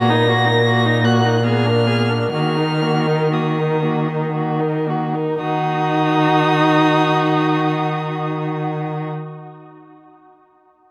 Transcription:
Already playing: cello A#2, viola A#3, violin F#4 A#6
0.09 viola D#4, violin A#4
0.28 viola A#3, violin F#4
0.45 viola D#4, violin A#4
0.64 viola A#3, violin F#4
0.85 viola D#4, violin A#4
1.04 viola A#3, violin F#4 F#6
1.25 viola D#4, violin A#4
1.43 viola B3, violin G#4 F6
1.64 viola D4, violin A#4
1.86 viola B3, violin G#4
2.09 viola D4, violin A#4
2.32 cello D#3, viola A#3, violin F#4 F6
2.57 viola D#4, violin A#4
2.82 viola A#3, violin F#4
3.06 viola D#4, violin A#4
3.32 viola A#3, violin F#4 D#6
3.58 viola D#4, violin A#4
3.83 viola A#3, violin F#4
4.08 viola D#4, violin A#4
4.33 viola A#3, violin F#4
4.59 viola D#4, violin A#4
4.87 viola A#3, violin F#4
5.14 viola D#4, violin A#4
5.38 cello D#3, viola D#4, violin F#4 D#6

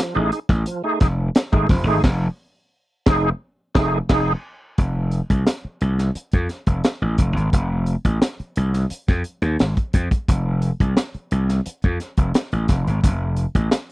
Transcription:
0.00 tonewheel organ F3
0.15 slap bass A1, tonewheel organ A3 D#4 G#4
0.32 tonewheel organ D#4 G#4, closed hi-hat
0.49 slap bass A1, kick, snare
0.66 tonewheel organ F3, closed hi-hat
0.84 tonewheel organ A3 D#4 G#4
1.00 slap bass F1, tonewheel organ D#4 G#4, kick, snare, closed hi-hat
1.35 snare, closed hi-hat
1.52 slap bass G#1, tonewheel organ A3 D#4 G#4, kick
1.69 slap bass F1, tonewheel organ F3, kick, snare, open hi-hat
1.87 slap bass G#1, tonewheel organ A3 D#4 G#4
2.04 slap bass F1, kick, snare, crash
3.06 slap bass F1, tonewheel organ D#4 G#4, kick, snare
3.75 slap bass F1, tonewheel organ A3 D#4 G#4, kick, snare
4.09 slap bass F1, tonewheel organ D#4 G#4, kick, snare, crash
4.78 slap bass F1, kick, closed hi-hat
5.11 closed hi-hat
5.30 slap bass C2, kick, closed hi-hat
5.47 snare, closed hi-hat
5.65 muted slap bass stroke
5.81 slap bass C2, closed hi-hat
5.99 snare, closed hi-hat
6.15 muted slap bass stroke, closed hi-hat
6.32 slap bass F2, kick, closed hi-hat
6.49 snare, closed hi-hat
6.67 slap bass F1, kick, closed hi-hat
6.84 snare, closed hi-hat
7.02 slap bass A1
7.18 slap bass F1, kick, closed hi-hat
7.36 slap bass G#1, closed hi-hat
7.53 slap bass F1, kick, closed hi-hat
7.86 closed hi-hat
8.05 slap bass A1, kick, closed hi-hat
8.22 snare, closed hi-hat
8.40 muted slap bass stroke, closed hi-hat
8.56 slap bass C2, closed hi-hat
8.74 snare, closed hi-hat
8.90 muted slap bass stroke, closed hi-hat
9.08 slap bass F2, kick, snare
9.24 closed hi-hat
9.42 slap bass D#2, closed hi-hat
9.59 slap bass G#1, snare, closed hi-hat
9.77 kick, closed hi-hat
9.93 slap bass F2, kick, closed hi-hat
10.11 kick, closed hi-hat
10.28 slap bass F1, kick, closed hi-hat
10.62 closed hi-hat
10.80 slap bass C2, kick, closed hi-hat
10.97 snare, closed hi-hat
11.14 muted slap bass stroke, closed hi-hat
11.31 slap bass C2, closed hi-hat
11.49 snare, closed hi-hat
11.66 muted slap bass stroke, closed hi-hat
11.82 slap bass F2, kick, closed hi-hat
12.00 snare, closed hi-hat
12.17 slap bass F1, kick, closed hi-hat
12.34 snare, closed hi-hat
12.52 slap bass A1, closed hi-hat
12.68 slap bass F1, kick, snare, closed hi-hat
12.87 slap bass G#1, closed hi-hat
13.04 slap bass F1, kick, closed hi-hat
13.37 closed hi-hat
13.55 slap bass A1, kick, closed hi-hat
13.71 snare, closed hi-hat

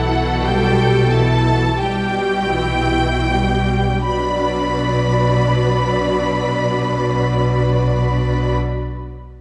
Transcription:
Already playing: double bass section B1, cello section B2, viola section E3 E4, violin section A4 F#5
0.45 viola section G3 G4, violin section G5
1.11 viola section E3 E4, violin section A5
1.79 double bass section B1, cello section B2, viola section G3 G4, violin section G4 G5
2.52 viola section E3 E4
3.30 viola section G3 G4
4.06 double bass section B1, cello section B2, viola section F#3 D4, violin section B4 D5 B5

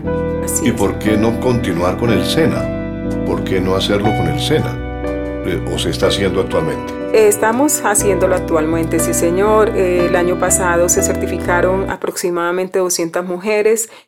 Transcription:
0.03 fingered electric bass E1, steel-string acoustic guitar E2 B2 E3 G3 D4 E4, tine electric piano E3 G3 B3 D4 E4 B4, accordion B4 E5 G5 D6, grand piano B4
0.80 fingered electric bass E1
1.04 steel-string acoustic guitar E3 G3 D4 E4, tine electric piano G3 B3 D4 E4 B4, grand piano D5
1.55 fingered electric bass E1, steel-string acoustic guitar E3 G3 D4 E4
2.04 steel-string acoustic guitar E2 B2 E3 G3 D4 E4, tine electric piano G3 B3 D4 E4 B4, grand piano D5
2.56 fingered electric bass G1, grand piano E5
3.03 fingered electric bass A1, steel-string acoustic guitar E3 G3 D4 E4, tine electric piano G3 B3 D4 E4 B4
3.54 fingered electric bass A1, steel-string acoustic guitar E3 G3 D4 E4
4.04 fingered electric bass B1, steel-string acoustic guitar B2 F#3 B3 D4 F#4, tine electric piano B2 D4 F#4 B4, accordion D5 F#5, grand piano F#5
4.78 fingered electric bass B1
5.03 steel-string acoustic guitar F#3 B3 D4 F#4, tine electric piano D4 F#4 B4, grand piano D5
5.52 fingered electric bass B1, steel-string acoustic guitar B3 D4 F#4
6.01 steel-string acoustic guitar B2 F#3 B3 D4 F#4, tine electric piano D4 F#4 B4, grand piano D5, accordion E6
6.52 grand piano B4
6.99 steel-string acoustic guitar F#3 B3 D4, tine electric piano D4 F#4 D5
7.04 steel-string acoustic guitar F#4
7.49 steel-string acoustic guitar B3 D4 F#4
7.98 fingered electric bass B1, tine electric piano B2 B3 D4 E4 G4 D5, steel-string acoustic guitar B2 E3 G3 D4 E4, grand piano B4, accordion E5 G5 D6
8.73 fingered electric bass B1
8.97 steel-string acoustic guitar E3 G3 D4 E4, tine electric piano B3 D4 E4 G4 D5, grand piano D5
9.47 fingered electric bass B1, steel-string acoustic guitar G3 D4 E4
9.96 steel-string acoustic guitar B2 E3 G3 D4 E4, tine electric piano B3 D4 E4 G4 D5, grand piano D5
10.48 fingered electric bass D2, grand piano E5
10.96 fingered electric bass E2, steel-string acoustic guitar E3 G3 D4 E4, tine electric piano B3 D4 E4 G4 B4, grand piano E5
11.45 fingered electric bass B1, steel-string acoustic guitar G3 D4 E4
11.50 grand piano D5

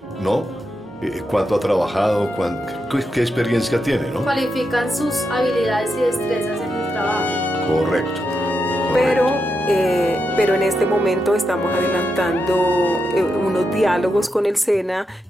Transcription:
Already playing: trumpet C#4
0.01 bass trombone G#1, trombone F3, french horn G#3, trumpet C5
0.64 trumpet G#4
0.84 bass trombone F#1, trombone F#3, french horn A#3, trumpet D#4 A#4
1.26 trumpet D#5
1.66 bass trombone G#1, trombone F3, french horn C4, trumpet G#4 F5
2.09 french horn A#3
2.49 bass trombone C2, trombone D#3, french horn C4, trumpet G#4
2.91 trombone F3, trumpet D#5
3.31 bass trombone A#1, trombone F#3, french horn C#4, trumpet F#4 C#5
3.73 trumpet D#4
4.13 bass trombone A1, trombone E3, french horn C#4, trumpet E4 C#5
4.76 trumpet A4
4.95 trombone E3, trumpet F#4 C#5
5.37 trombone F#3
5.77 bass trombone G#1, trombone G#3, french horn F4, trumpet G#4 C5
6.18 trumpet D#5
6.58 bass trombone F#2, trombone D#3, french horn D#4, trumpet A#4 F#5
7.00 trumpet G#4
7.39 trombone D#3, french horn D#4, trumpet F#4
7.80 trumpet A#5
8.22 bass trombone F2, trombone F3, french horn C#4, trumpet G#4
8.63 french horn C#4
9.03 bass trombone D#2, trombone F#3, french horn C4, trumpet G#5
9.45 trombone G#3
9.85 french horn A#3, trumpet F#4 F#5
10.27 french horn C4
10.69 trombone A#3
11.10 trombone G#3
11.50 bass trombone F2, trombone G#3, french horn C#4, trumpet F4 C#5
11.93 french horn F4
12.35 bass trombone D#2, trombone F#3, trumpet F#4 A#5
12.78 trombone A#3
13.21 bass trombone G#1, trombone C4, french horn D#4, trumpet G#4 D#5
13.64 trombone A#3
14.07 bass trombone C#2, trombone G#3, french horn F4, trumpet G#4 C#5

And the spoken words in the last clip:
¿no? Eh, cuánto ha trabajado, qué, experiencia tiene, ¿no? Cualifican sus habilidades y destrezas en el trabajo. Correcto. Pero, eh, pero en este momento estamos adelantando eh, unos diálogos con el SENA